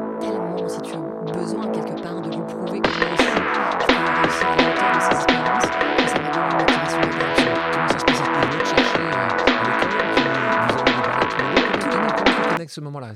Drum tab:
CC |----------------|----------------|x---------------|----------------|
HH |----------------|----------------|x-x-x-x-x-x-x-x-|x-x-x-x-x-x-x-x-|
SH |--x---x--xx---x-|--x---xx-xx---x-|xx--x-x-x-xxx-xx|xx--x-x-x-xxx-xx|
SD |----------------|----------------|--r-or-----ro---|--r-or------o-r-|
BD |----------------|----------------|o-----o---------|o---------o-----|

CC |----------------|----------------|----------------|----------------|
HH |x-x-x-x-x-x-x-x-|x-x-x-x-x-x-x-x-|x-x-x-x-x-x-x-x-|x-x-x-x-x-x-x-x-|
SH |xx--x-x-x-xxx-xx|xx--x-x-x-xxx-xx|xx--x-x-x-xxx-xx|xx--x-x-x-xxx-xx|
SD |--r-or-----ro---|--r-or------o-r-|--r-or-----ro---|--r-or------o-r-|
BD |o-----o---------|o---------o-----|o-----o---------|o---------o-----|

CC |----------------|
HH |x-x-x-x-x-x-x-x-|
SH |xx--x-x-x-xxx-xx|
SD |--r-or-----ro---|
BD |o-----o---------|